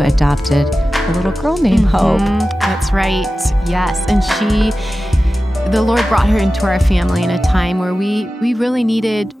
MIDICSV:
0, 0, Header, 1, 6, 480
1, 0, Start_track
1, 0, Tempo, 419580
1, 109, Time_signature, 4, 2, 24, 8
1, 10667, End_track
2, 0, Start_track
2, 0, Title_t, "Felt piano"
2, 0, Program_c, 0, 0
2, 592, Note_on_c, 0, 74, 84
2, 818, Note_off_c, 0, 74, 0
2, 835, Note_on_c, 0, 76, 85
2, 1986, Note_off_c, 0, 76, 0
2, 2505, Note_on_c, 0, 79, 80
2, 2735, Note_off_c, 0, 79, 0
2, 2748, Note_on_c, 0, 78, 87
2, 2976, Note_off_c, 0, 78, 0
2, 2987, Note_on_c, 0, 79, 82
2, 3439, Note_off_c, 0, 79, 0
2, 3471, Note_on_c, 0, 81, 101
2, 3698, Note_off_c, 0, 81, 0
2, 3709, Note_on_c, 0, 78, 85
2, 3937, Note_off_c, 0, 78, 0
2, 4420, Note_on_c, 0, 79, 81
2, 4652, Note_off_c, 0, 79, 0
2, 4672, Note_on_c, 0, 78, 98
2, 4898, Note_off_c, 0, 78, 0
2, 4915, Note_on_c, 0, 76, 80
2, 5363, Note_off_c, 0, 76, 0
2, 6354, Note_on_c, 0, 74, 88
2, 6580, Note_off_c, 0, 74, 0
2, 6591, Note_on_c, 0, 72, 78
2, 6818, Note_off_c, 0, 72, 0
2, 6828, Note_on_c, 0, 74, 84
2, 7279, Note_off_c, 0, 74, 0
2, 7313, Note_on_c, 0, 76, 77
2, 7539, Note_off_c, 0, 76, 0
2, 7554, Note_on_c, 0, 74, 87
2, 7779, Note_off_c, 0, 74, 0
2, 8261, Note_on_c, 0, 76, 85
2, 8492, Note_off_c, 0, 76, 0
2, 8505, Note_on_c, 0, 78, 83
2, 9661, Note_off_c, 0, 78, 0
2, 10667, End_track
3, 0, Start_track
3, 0, Title_t, "Synth texture"
3, 0, Program_c, 1, 99
3, 2029, Note_on_c, 1, 54, 81
3, 2029, Note_on_c, 1, 55, 85
3, 2029, Note_on_c, 1, 76, 100
3, 5830, Note_off_c, 1, 54, 0
3, 5830, Note_off_c, 1, 55, 0
3, 5830, Note_off_c, 1, 76, 0
3, 5867, Note_on_c, 1, 69, 80
3, 5867, Note_on_c, 1, 74, 95
3, 5868, Note_on_c, 1, 59, 91
3, 9669, Note_off_c, 1, 69, 0
3, 9669, Note_off_c, 1, 74, 0
3, 9670, Note_off_c, 1, 59, 0
3, 9709, Note_on_c, 1, 69, 79
3, 9709, Note_on_c, 1, 76, 93
3, 9710, Note_on_c, 1, 60, 83
3, 10667, Note_off_c, 1, 60, 0
3, 10667, Note_off_c, 1, 69, 0
3, 10667, Note_off_c, 1, 76, 0
3, 10667, End_track
4, 0, Start_track
4, 0, Title_t, "Ambient pad"
4, 0, Program_c, 2, 92
4, 0, Note_on_c, 2, 50, 79
4, 0, Note_on_c, 2, 62, 74
4, 0, Note_on_c, 2, 64, 74
4, 0, Note_on_c, 2, 69, 85
4, 1983, Note_off_c, 2, 62, 0
4, 1990, Note_off_c, 2, 50, 0
4, 1990, Note_off_c, 2, 64, 0
4, 1990, Note_off_c, 2, 69, 0
4, 2029, Note_on_c, 2, 52, 82
4, 2029, Note_on_c, 2, 64, 73
4, 2029, Note_on_c, 2, 71, 92
4, 2029, Note_on_c, 2, 79, 75
4, 5830, Note_off_c, 2, 52, 0
4, 5830, Note_off_c, 2, 64, 0
4, 5830, Note_off_c, 2, 71, 0
4, 5830, Note_off_c, 2, 79, 0
4, 5868, Note_on_c, 2, 57, 76
4, 5868, Note_on_c, 2, 59, 74
4, 5868, Note_on_c, 2, 62, 89
4, 9670, Note_off_c, 2, 57, 0
4, 9670, Note_off_c, 2, 59, 0
4, 9670, Note_off_c, 2, 62, 0
4, 9709, Note_on_c, 2, 36, 81
4, 9709, Note_on_c, 2, 48, 70
4, 9709, Note_on_c, 2, 57, 70
4, 9709, Note_on_c, 2, 62, 67
4, 9709, Note_on_c, 2, 64, 87
4, 10667, Note_off_c, 2, 36, 0
4, 10667, Note_off_c, 2, 48, 0
4, 10667, Note_off_c, 2, 57, 0
4, 10667, Note_off_c, 2, 62, 0
4, 10667, Note_off_c, 2, 64, 0
4, 10667, End_track
5, 0, Start_track
5, 0, Title_t, "808-style bass"
5, 0, Program_c, 3, 38
5, 108, Note_on_c, 3, 26, 113
5, 468, Note_on_c, 3, 38, 94
5, 485, Note_off_c, 3, 26, 0
5, 810, Note_off_c, 3, 38, 0
5, 827, Note_on_c, 3, 26, 100
5, 1982, Note_off_c, 3, 26, 0
5, 2028, Note_on_c, 3, 28, 113
5, 2628, Note_on_c, 3, 40, 97
5, 2645, Note_off_c, 3, 28, 0
5, 3198, Note_off_c, 3, 40, 0
5, 3228, Note_on_c, 3, 28, 103
5, 3689, Note_off_c, 3, 28, 0
5, 3948, Note_on_c, 3, 28, 118
5, 4639, Note_off_c, 3, 28, 0
5, 4668, Note_on_c, 3, 28, 107
5, 4898, Note_off_c, 3, 28, 0
5, 5148, Note_on_c, 3, 28, 96
5, 5839, Note_off_c, 3, 28, 0
5, 5868, Note_on_c, 3, 35, 119
5, 7023, Note_off_c, 3, 35, 0
5, 7068, Note_on_c, 3, 35, 99
5, 7759, Note_off_c, 3, 35, 0
5, 7788, Note_on_c, 3, 35, 113
5, 8149, Note_on_c, 3, 47, 99
5, 8166, Note_off_c, 3, 35, 0
5, 8491, Note_off_c, 3, 47, 0
5, 8507, Note_on_c, 3, 35, 106
5, 8738, Note_off_c, 3, 35, 0
5, 10667, End_track
6, 0, Start_track
6, 0, Title_t, "Drums"
6, 108, Note_on_c, 9, 36, 125
6, 108, Note_on_c, 9, 42, 74
6, 222, Note_off_c, 9, 36, 0
6, 223, Note_off_c, 9, 42, 0
6, 348, Note_on_c, 9, 42, 43
6, 428, Note_off_c, 9, 42, 0
6, 428, Note_on_c, 9, 42, 58
6, 508, Note_off_c, 9, 42, 0
6, 508, Note_on_c, 9, 42, 75
6, 587, Note_off_c, 9, 42, 0
6, 587, Note_on_c, 9, 42, 61
6, 701, Note_off_c, 9, 42, 0
6, 827, Note_on_c, 9, 36, 92
6, 828, Note_on_c, 9, 42, 81
6, 941, Note_off_c, 9, 36, 0
6, 943, Note_off_c, 9, 42, 0
6, 1068, Note_on_c, 9, 42, 67
6, 1075, Note_on_c, 9, 39, 121
6, 1182, Note_off_c, 9, 42, 0
6, 1190, Note_off_c, 9, 39, 0
6, 1306, Note_on_c, 9, 42, 73
6, 1420, Note_off_c, 9, 42, 0
6, 1434, Note_on_c, 9, 37, 87
6, 1548, Note_off_c, 9, 37, 0
6, 1551, Note_on_c, 9, 42, 70
6, 1665, Note_off_c, 9, 42, 0
6, 1790, Note_on_c, 9, 42, 88
6, 1904, Note_off_c, 9, 42, 0
6, 2028, Note_on_c, 9, 36, 124
6, 2029, Note_on_c, 9, 42, 74
6, 2142, Note_off_c, 9, 36, 0
6, 2143, Note_off_c, 9, 42, 0
6, 2272, Note_on_c, 9, 42, 74
6, 2386, Note_off_c, 9, 42, 0
6, 2507, Note_on_c, 9, 42, 60
6, 2621, Note_off_c, 9, 42, 0
6, 2748, Note_on_c, 9, 42, 79
6, 2863, Note_off_c, 9, 42, 0
6, 2988, Note_on_c, 9, 42, 66
6, 2996, Note_on_c, 9, 39, 121
6, 3103, Note_off_c, 9, 42, 0
6, 3110, Note_off_c, 9, 39, 0
6, 3226, Note_on_c, 9, 42, 68
6, 3228, Note_on_c, 9, 36, 93
6, 3340, Note_off_c, 9, 42, 0
6, 3342, Note_off_c, 9, 36, 0
6, 3471, Note_on_c, 9, 42, 69
6, 3585, Note_off_c, 9, 42, 0
6, 3710, Note_on_c, 9, 42, 87
6, 3825, Note_off_c, 9, 42, 0
6, 3948, Note_on_c, 9, 36, 120
6, 3949, Note_on_c, 9, 42, 72
6, 4063, Note_off_c, 9, 36, 0
6, 4063, Note_off_c, 9, 42, 0
6, 4192, Note_on_c, 9, 42, 68
6, 4306, Note_off_c, 9, 42, 0
6, 4428, Note_on_c, 9, 42, 61
6, 4542, Note_off_c, 9, 42, 0
6, 4667, Note_on_c, 9, 36, 92
6, 4668, Note_on_c, 9, 42, 78
6, 4782, Note_off_c, 9, 36, 0
6, 4783, Note_off_c, 9, 42, 0
6, 4908, Note_on_c, 9, 42, 68
6, 4916, Note_on_c, 9, 39, 114
6, 5023, Note_off_c, 9, 42, 0
6, 5030, Note_off_c, 9, 39, 0
6, 5147, Note_on_c, 9, 42, 72
6, 5148, Note_on_c, 9, 36, 94
6, 5261, Note_off_c, 9, 42, 0
6, 5262, Note_off_c, 9, 36, 0
6, 5274, Note_on_c, 9, 37, 89
6, 5389, Note_off_c, 9, 37, 0
6, 5391, Note_on_c, 9, 42, 73
6, 5506, Note_off_c, 9, 42, 0
6, 5630, Note_on_c, 9, 42, 87
6, 5744, Note_off_c, 9, 42, 0
6, 5868, Note_on_c, 9, 36, 122
6, 5869, Note_on_c, 9, 42, 74
6, 5983, Note_off_c, 9, 36, 0
6, 5983, Note_off_c, 9, 42, 0
6, 6111, Note_on_c, 9, 42, 69
6, 6225, Note_off_c, 9, 42, 0
6, 6347, Note_on_c, 9, 42, 58
6, 6461, Note_off_c, 9, 42, 0
6, 6588, Note_on_c, 9, 42, 81
6, 6702, Note_off_c, 9, 42, 0
6, 6828, Note_on_c, 9, 42, 69
6, 6835, Note_on_c, 9, 39, 110
6, 6942, Note_off_c, 9, 42, 0
6, 6950, Note_off_c, 9, 39, 0
6, 7066, Note_on_c, 9, 42, 72
6, 7068, Note_on_c, 9, 36, 91
6, 7180, Note_off_c, 9, 42, 0
6, 7182, Note_off_c, 9, 36, 0
6, 7311, Note_on_c, 9, 42, 71
6, 7426, Note_off_c, 9, 42, 0
6, 7550, Note_on_c, 9, 42, 87
6, 7664, Note_off_c, 9, 42, 0
6, 7788, Note_on_c, 9, 36, 127
6, 7789, Note_on_c, 9, 42, 73
6, 7903, Note_off_c, 9, 36, 0
6, 7903, Note_off_c, 9, 42, 0
6, 8029, Note_on_c, 9, 42, 42
6, 8108, Note_off_c, 9, 42, 0
6, 8108, Note_on_c, 9, 42, 57
6, 8188, Note_off_c, 9, 42, 0
6, 8188, Note_on_c, 9, 42, 70
6, 8267, Note_off_c, 9, 42, 0
6, 8267, Note_on_c, 9, 42, 61
6, 8382, Note_off_c, 9, 42, 0
6, 8507, Note_on_c, 9, 36, 91
6, 8508, Note_on_c, 9, 42, 78
6, 8622, Note_off_c, 9, 36, 0
6, 8623, Note_off_c, 9, 42, 0
6, 10667, End_track
0, 0, End_of_file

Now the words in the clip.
adopted a little girl named Hope. Mhm, That's right. Yes. And she the Lord brought her into our family in a time where we we really needed